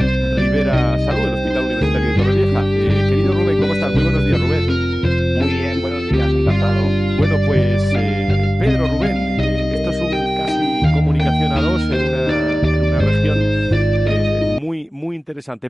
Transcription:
0.00 fingered electric bass C2, felt piano C3, lead electric guitar C5
0.37 felt piano G3, lead electric guitar D5
0.73 fingered electric bass C2, felt piano D#4, lead electric guitar D#5
1.09 lead electric guitar C5, felt piano G5
1.44 felt piano D#4
1.81 fingered electric bass D2, lead electric guitar G#4, felt piano A#4
2.16 fingered electric bass G1, felt piano G3, lead electric guitar G4
2.51 felt piano D4
2.87 fingered electric bass G1, felt piano G3, lead electric guitar G4
3.23 felt piano D4
3.59 felt piano G3, lead electric guitar B4
3.94 fingered electric bass C2, felt piano D4, lead electric guitar B4
4.30 fingered electric bass F1, felt piano F3, lead electric guitar A4
4.67 felt piano C4, lead electric guitar A#4
5.03 fingered electric bass F1, felt piano F3, lead electric guitar C5
5.38 felt piano C4, lead electric guitar A4
5.76 felt piano F3
6.11 fingered electric bass D2, felt piano C4, lead electric guitar G4
6.46 fingered electric bass G1, felt piano G3, lead electric guitar F4
6.84 felt piano D4
7.19 fingered electric bass G1, felt piano G3
7.23 lead electric guitar D5
7.55 fingered electric bass G1, felt piano G3
7.92 felt piano D4, lead electric guitar F5
8.28 fingered electric bass G1, felt piano G4, lead electric guitar F5
8.64 fingered electric bass C2, felt piano C3, lead electric guitar D#5
9.02 felt piano G3, lead electric guitar F5
9.37 fingered electric bass C2, felt piano D#4, lead electric guitar D#5
9.74 felt piano A#4
10.10 felt piano G4, lead electric guitar G5
10.47 fingered electric bass A#1, felt piano D#4, lead electric guitar G5
10.82 fingered electric bass D#2, felt piano D#3, lead electric guitar F5
11.20 felt piano A#3, lead electric guitar G5
11.55 fingered electric bass D#2, felt piano D#4, lead electric guitar A#4
11.91 felt piano G4, lead electric guitar C5
12.27 felt piano D#4, lead electric guitar D5
12.62 fingered electric bass D#2, felt piano G4, lead electric guitar D5
12.98 fingered electric bass G#1, felt piano G#3, lead electric guitar C5
13.35 felt piano D#4
13.71 fingered electric bass G#1, felt piano F4, lead electric guitar D5
14.06 felt piano G#3, lead electric guitar D#5
14.41 felt piano D#4

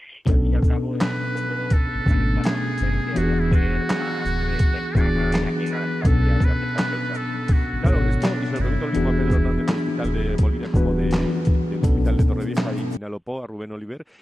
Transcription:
0.26 sub bass B1, tine electric piano B2 B3 C#4 D4 A4, kick, closed hi-hat
0.62 kick, shaker
1.00 muted trumpet B4, snare, clap, closed hi-hat
1.37 shaker
1.70 muted trumpet A4, kick, closed hi-hat
1.94 sub bass G#1
2.06 sub bass G#1, tine electric piano B2 A3 B3 C#4 D4, kick, shaker
2.44 muted trumpet G#4, snare, clap, closed hi-hat
2.78 sub bass F#1, closed hi-hat, shaker
3.14 sub bass E1, tine electric piano E3 B3 D4 F#4 G4, muted trumpet F#4, closed hi-hat
3.23 tine electric piano G#4
3.40 muted trumpet E4
3.51 muted trumpet F#4, kick, shaker
3.89 snare, clap, closed hi-hat
4.25 sub bass D1, shaker
4.59 kick, closed hi-hat
4.94 sub bass D1, tine electric piano E3 B3 D4 F#4 G#4, kick, shaker
4.99 muted trumpet D5
5.32 snare, clap, closed hi-hat
5.66 closed hi-hat, shaker
5.71 muted trumpet B4
6.02 sub bass B1, tine electric piano B2 B3 C#4 D4, muted trumpet G#4, kick, closed hi-hat
6.07 tine electric piano A4, muted trumpet A4
6.40 kick, shaker
6.44 muted trumpet B4
6.78 snare, clap, closed hi-hat
7.14 muted trumpet A4, shaker
7.48 kick, closed hi-hat
7.53 muted trumpet F#4
7.72 sub bass G#1
7.84 sub bass G#1, tine electric piano B2 B3 D4 A4 C#5, kick, shaker
7.89 muted trumpet F#4
8.22 muted trumpet D4, snare, clap, closed hi-hat
8.56 sub bass F#1, closed hi-hat, shaker
8.61 muted trumpet E4
8.93 sub bass E1, tine electric piano E3 B3 D4 F#4 G#4, closed hi-hat
9.30 kick, shaker
9.68 snare, clap, closed hi-hat
10.04 sub bass D1, shaker
10.38 kick, closed hi-hat
10.63 snare
10.73 sub bass D1, tine electric piano E3 B3 D4 F#4 B4, kick, shaker
11.11 snare, clap, closed hi-hat
11.45 kick, closed hi-hat, shaker
11.82 sub bass B1, tine electric piano B2 B3 C#4 D4 A4, kick, closed hi-hat, shaker
12.05 shaker
12.19 kick, shaker
12.41 shaker
12.55 snare, clap, closed hi-hat, shaker
12.77 shaker
12.91 shaker
12.93 shaker

